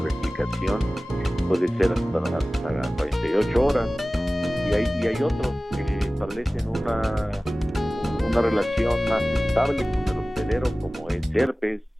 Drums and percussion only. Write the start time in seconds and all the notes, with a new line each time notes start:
0.10 kick, ride
0.23 kick, cross-stick, ride
0.52 cross-stick, ride
0.67 kick, cross-stick, ride
0.81 kick, ride
0.97 cross-stick
1.10 ride
1.25 kick, cross-stick, ride
1.38 kick, ride
1.54 cross-stick
1.67 ride
1.83 kick, cross-stick, ride
1.96 kick, cross-stick, ride
2.25 cross-stick, ride
2.40 kick, ride
2.54 kick, cross-stick, ride
2.83 cross-stick, ride
2.98 kick, cross-stick, ride
3.12 kick, cross-stick, closed hi-hat
3.28 closed hi-hat
3.41 cross-stick, closed hi-hat
3.56 kick, closed hi-hat
3.69 kick, cross-stick, closed hi-hat
3.98 cross-stick, closed hi-hat
4.14 kick, cross-stick, closed hi-hat
4.27 kick, closed hi-hat
4.43 cross-stick, closed hi-hat
4.57 closed hi-hat
4.72 kick, cross-stick, closed hi-hat
4.85 kick, closed hi-hat
5.02 cross-stick
5.15 cross-stick, closed hi-hat
5.30 kick
5.43 kick, cross-stick, closed hi-hat
5.72 cross-stick, closed hi-hat
5.88 kick
6.01 kick, cross-stick, closed hi-hat
6.17 closed hi-hat
6.30 cross-stick, closed hi-hat
6.46 kick, cross-stick, closed hi-hat
6.59 kick, closed hi-hat
6.75 cross-stick
6.88 closed hi-hat
7.04 kick, cross-stick, closed hi-hat
7.17 kick, closed hi-hat
7.33 cross-stick
7.46 cross-stick, closed hi-hat
7.61 kick, closed hi-hat
7.75 kick, cross-stick, closed hi-hat
7.91 closed hi-hat
8.04 cross-stick, closed hi-hat
8.19 kick, closed hi-hat
8.33 kick, cross-stick, closed hi-hat
8.61 cross-stick, closed hi-hat
8.77 kick, cross-stick, closed hi-hat
8.90 kick, closed hi-hat
9.06 cross-stick, closed hi-hat
9.20 closed hi-hat
9.35 kick, cross-stick, closed hi-hat
9.49 kick, closed hi-hat
9.65 cross-stick
9.78 cross-stick, closed hi-hat
9.93 kick
10.07 kick, cross-stick, closed hi-hat
10.36 cross-stick, closed hi-hat
10.51 kick
10.65 kick, cross-stick, closed hi-hat
10.80 closed hi-hat
10.94 cross-stick, closed hi-hat
11.10 kick, cross-stick, closed hi-hat
11.23 kick, closed hi-hat
11.39 cross-stick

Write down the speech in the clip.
replicación, puede ser hasta hasta 48 horas y hay y hay otros que establecen una una relación más estable con el hospedero como es herpes